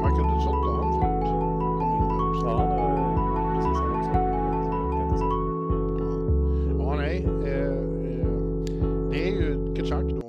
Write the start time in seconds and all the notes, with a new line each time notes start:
Already playing: E3 A3 C#4 F#4 A4
0.04 C#2 B5
0.24 A5
0.42 E3 C#4 F#4 G#4
0.53 B5
0.63 C#6
0.83 A5
1.01 F#1 E3 C#4 F#4 A4 F#5
1.22 G#5
1.30 E3 C#4 F#4 B4
1.41 A5
1.60 B5
1.80 A5
1.98 F#1 E3 C#4 F#4 A4
2.10 B5
2.19 C#6
2.56 F#1 E3 A3 C#4 F#4 A4 F#5
2.78 G#5
2.85 E3 C#4 F#4 A4
2.97 A5
3.17 F#1 B5
3.36 A5
3.53 E3 C#4 F#4 A4
3.65 C#2 B5
3.75 C#6
3.90 F#1
3.94 A5
4.12 F#1 E3 C#4 F#4 A4 F#5
4.33 G#5
4.42 E3 C#4 F#4 A4
4.53 A5
4.72 B5
4.82 C#2
4.92 A5
5.10 F#1 E3 C#4 F#4 A4
5.21 B5
5.31 C#6
5.69 F#1 E3 C#4 F#4 A4
5.97 E3 C#4 F#4 A4
6.28 C#2
6.66 E3 C#4 F#4 G#4
7.24 F#1 E3 C#4 F#4 A4
7.53 E3 C#4 F#4 B4
8.22 F#1 E3 C#4 F#4 A4
8.80 F#1 E3 C#4 F#4 A4
9.09 E3 C#4 F#4 A4
9.40 F#1
9.77 E3 C#4 F#4 A4
9.89 C#2
10.13 F#1